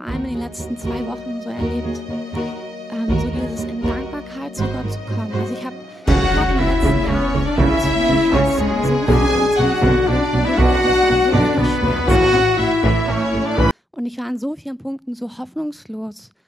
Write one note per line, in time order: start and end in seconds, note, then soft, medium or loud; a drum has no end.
0.08 0.16 D#2 soft
0.08 0.32 D#2 soft
0.08 4.55 F#3 soft
0.08 4.55 A#3 soft
0.08 0.32 F#4 soft
0.08 0.32 A#4 soft
0.08 4.55 D#5 soft
0.08 taiko soft
0.34 0.42 D#2 soft
0.34 0.42 F#4 soft
0.34 0.42 G#4 soft
0.59 0.67 D#2 soft
0.59 0.67 F#4 soft
0.59 0.67 A#4 soft
0.83 0.92 D#2 soft
0.83 1.07 F#4 soft
0.83 1.07 A#4 soft
0.83 taiko soft
1.58 1.67 D#2 soft
1.58 1.82 D#2 soft
1.58 1.82 F#4 soft
1.58 1.82 A#4 soft
1.84 1.92 D#2 soft
1.84 1.93 F#4 soft
1.84 1.92 G#4 soft
2.09 2.17 D#2 soft
2.09 2.17 F#4 soft
2.09 2.18 A#4 soft
2.34 2.42 D#2 medium
2.34 2.57 F#4 soft
2.34 2.57 A#4 soft
3.08 3.32 D#2 medium
3.08 3.17 D#2 soft
3.08 3.32 F#4 medium
3.08 3.32 A#4 medium
3.08 taiko soft
3.34 3.42 D#2 soft
3.34 3.42 F#4 soft
3.34 3.43 G#4 soft
3.58 3.67 D#2 soft
3.58 3.66 F#4 soft
3.58 3.67 A#4 soft
3.83 3.92 D#2 medium
3.83 4.07 F#4 soft
3.83 4.07 A#4 medium
3.83 taiko soft
4.58 4.82 G#1 medium
4.58 4.66 G#2 soft
4.58 5.80 F#3 soft
4.58 5.80 C4 soft
4.58 4.82 F#4 soft
4.58 4.82 C5 soft
4.58 5.86 D#5 soft
4.83 4.91 G#2 soft
4.83 4.91 F#4 soft
4.83 4.91 A#4 soft
5.08 5.16 G#2 soft
5.08 5.17 F#4 soft
5.08 5.16 C5 soft
5.32 5.41 G#2 soft
5.32 5.56 F#4 soft
5.32 5.56 C5 soft
6.07 6.17 C#2 loud
6.07 6.26 C#3 medium
6.07 6.32 C#3 medium
6.07 6.16 C#3 medium
6.07 6.25 C#4 medium
6.07 9.04 C#4 medium
6.07 6.55 F#4 medium
6.07 6.60 F#4 loud
6.07 6.54 F#5 loud
6.07 6.55 F#5 loud
6.07 concert bass drum medium
6.07 taiko loud
6.07 crash medium
6.07 impact medium
6.33 6.41 C#2 medium
6.33 6.42 C#3 medium
6.33 6.42 G#3 medium
6.57 6.66 C#2 medium
6.57 6.67 C#3 medium
6.57 6.67 E3 medium
6.57 7.07 E4 medium
6.57 7.09 E4 medium
6.57 7.07 E5 medium
6.83 6.92 C#2 medium
6.83 7.07 C#3 medium
6.83 6.92 C#3 medium
6.83 taiko medium
7.08 7.17 C#2 medium
7.08 7.17 C#3 medium
7.08 7.16 G#3 medium
7.08 7.45 C#4 medium
7.08 7.46 C#4 medium
7.08 7.46 C#5 medium
7.34 7.42 C#2 medium
7.34 7.42 C#3 medium
7.34 7.42 E3 medium
7.45 7.59 D4 medium
7.45 7.59 D5 medium
7.57 7.67 C#2 medium
7.57 7.81 C#3 medium
7.57 7.66 C#3 medium
7.57 7.76 C#3 medium
7.57 7.76 C#4 medium
7.57 8.34 E4 loud
7.57 8.33 E5 medium
7.57 8.33 E5 loud
7.57 taiko loud
7.83 7.92 C#2 medium
7.83 7.91 C#3 medium
7.83 7.91 G#3 medium
8.08 8.17 C#2 medium
8.08 8.16 C#3 medium
8.08 8.17 E3 medium
8.32 8.42 C#2 loud
8.32 8.57 C#3 medium
8.32 8.42 C#3 medium
8.32 8.59 C#4 medium
8.32 8.59 C#4 loud
8.32 8.58 C#5 medium
8.32 taiko medium
8.57 8.67 C#2 medium
8.57 8.66 C#3 medium
8.57 9.09 G#3 medium
8.57 8.67 G#3 medium
8.57 9.09 G#3 loud
8.57 9.09 G#4 medium
8.57 9.08 G#4 medium
8.83 8.92 C#2 medium
8.83 8.92 C#3 medium
8.83 8.91 E3 medium
9.07 9.17 B1 loud
9.07 9.26 B2 medium
9.07 9.16 B2 medium
9.07 9.32 D3 loud
9.07 9.26 D4 medium
9.07 12.05 D4 medium
9.07 9.57 G#4 loud
9.07 9.58 G#4 loud
9.07 9.58 G#5 loud
9.07 9.59 G#5 loud
9.07 taiko loud
9.33 9.42 B1 medium
9.33 9.41 B2 medium
9.33 9.42 B3 medium
9.58 9.67 B1 medium
9.58 9.66 B2 medium
9.58 9.67 F#3 medium
9.58 10.09 F#4 medium
9.58 10.09 F#4 loud
9.58 10.08 F#5 loud
9.58 10.09 F#5 medium
9.82 9.92 B1 loud
9.82 9.90 B2 loud
9.82 10.07 D3 medium
9.82 taiko medium
10.07 10.17 B1 medium
10.07 10.16 B2 medium
10.07 10.17 B3 medium
10.07 10.46 D4 medium
10.07 10.47 D4 loud
10.07 10.45 D5 medium
10.07 10.46 D5 loud
10.33 10.42 B1 medium
10.33 10.41 B2 medium
10.33 10.41 F#3 medium
10.45 10.59 E4 medium
10.45 10.59 E4 loud
10.45 10.58 E5 medium
10.45 10.58 E5 loud
10.57 10.67 B1 loud
10.57 10.66 B2 medium
10.57 10.76 B2 medium
10.57 10.82 D3 medium
10.57 10.76 D4 medium
10.57 11.35 F#4 loud
10.57 11.32 F#4 loud
10.57 11.33 F#5 loud
10.57 11.34 F#5 loud
10.57 taiko loud
10.83 10.92 B1 medium
10.83 10.92 B2 medium
10.83 10.91 B3 medium
11.07 11.17 B1 medium
11.07 11.17 B2 medium
11.07 11.15 F#3 medium
11.33 11.42 B1 loud
11.33 11.42 B2 loud
11.33 11.56 D3 medium
11.33 11.60 D4 medium
11.33 11.59 D4 loud
11.33 11.58 D5 loud
11.33 11.58 D5 medium
11.33 taiko low-mid medium
11.57 11.68 B1 medium
11.57 11.67 B2 medium
11.57 11.65 B3 medium
11.57 12.08 B3 loud
11.57 12.08 B4 loud
11.57 12.09 B4 medium
11.57 taiko mid medium
11.82 11.93 B1 medium
11.82 11.92 B2 medium
11.82 11.90 F#3 medium
11.82 taiko low medium
12.07 12.18 A1 loud
12.07 12.17 A2 medium
12.07 12.25 C#3 medium
12.07 12.32 E3 medium
12.07 12.25 C#4 medium
12.07 13.71 E4 medium
12.07 12.59 F#4 loud
12.07 12.58 F#4 loud
12.07 12.58 F#5 loud
12.07 12.59 F#5 loud
12.07 taiko loud
12.33 12.43 A1 medium
12.33 12.41 A2 medium
12.33 12.41 C#4 medium
12.57 12.67 A1 medium
12.57 12.67 A2 medium
12.57 12.66 A3 medium
12.57 12.92 E4 loud
12.57 13.10 E4 medium
12.57 13.09 E5 loud
12.57 13.09 E5 medium
12.83 12.92 A1 loud
12.83 12.92 A2 loud
12.83 13.07 E3 medium
12.83 taiko medium
13.07 13.17 A1 medium
13.07 13.17 A2 medium
13.07 13.45 C#4 loud
13.07 13.47 C#4 medium
13.07 13.17 C#4 medium
13.07 13.45 C#5 loud
13.07 13.47 C#5 medium
13.34 13.42 A1 medium
13.34 13.42 A2 medium
13.34 13.42 A3 medium
13.45 13.59 D4 medium
13.45 13.60 D4 medium
13.45 13.58 D5 medium
13.45 13.59 D5 medium
13.58 13.67 A1 medium
13.58 13.67 A2 medium
13.58 13.71 C#3 medium
13.58 13.71 E3 medium
13.58 13.71 C#4 medium
13.58 13.71 B4 loud
13.58 13.71 B5 loud
13.58 taiko loud